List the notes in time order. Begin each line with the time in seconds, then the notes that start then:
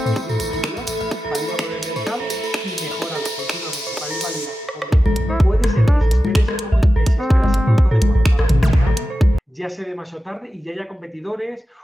Already playing: C4 A4 E5 B5, riser
0.05 A2 C5, tambourine
0.16 kick, tambourine
0.29 A2 A4, tambourine
0.40 A1 A4, closed hi-hat, tambourine
0.53 A1 A4, tambourine
0.63 finger snap, kick, tambourine
0.77 A1, tambourine
0.87 A1, closed hi-hat, tambourine
1.00 A1 E5, tambourine
1.11 kick, tambourine
1.25 A1 A4
1.35 A4, closed hi-hat, tambourine
1.48 C5, tambourine
1.59 finger snap, kick, tambourine
1.72 G1
1.83 closed hi-hat, tambourine
1.96 A2 C5, tambourine
2.07 kick, tambourine
2.20 A1 A4
2.30 C2 A4, closed hi-hat, tambourine
2.43 A4, tambourine
2.54 finger snap, kick, tambourine
2.68 tambourine
2.78 closed hi-hat, tambourine
2.91 A1 E5, tambourine
3.02 kick, tambourine
3.15 A1 A4, tambourine
3.25 A4, kick, closed hi-hat, tambourine
3.39 C5, tambourine
3.49 finger snap, kick, tambourine
3.63 G1
3.73 closed hi-hat, tambourine
3.86 A2 C5, tambourine
3.97 kick, tambourine
4.10 A2 A4, tambourine
4.21 A1 A4, closed hi-hat, tambourine
4.34 A1 A4, tambourine
4.69 cross-stick
4.82 cross-stick
4.92 kick, impact
5.06 A1 A4, high conga
5.16 A4, closed hi-hat
5.29 E4 C5
5.40 kick
5.53 G1
5.64 cross-stick, closed hi-hat, high conga
5.77 A2 C5
5.88 D4, kick
6.01 A1 A4
6.11 C2 A4, closed hi-hat
6.25 A4, high conga
6.35 finger snap, kick
6.48 cross-stick
6.59 closed hi-hat
6.72 A1 E5
6.83 kick, high conga
6.96 A1 A4
7.06 kick, closed hi-hat
7.20 C4 C5
7.30 kick
7.44 G1, high conga
7.54 closed hi-hat
7.67 A2 C5
7.78 kick
7.91 A2 A4
8.02 A1 A4, closed hi-hat, high conga
8.15 A1 A4
8.25 finger snap, kick
8.39 A1, cross-stick
8.49 A1, closed hi-hat, mid tom
8.63 A1 E5, cross-stick, mid tom, zap, high conga
8.73 kick
8.87 A1 A4
8.97 A4, closed hi-hat
9.10 C5
9.21 kick, high conga
9.34 G1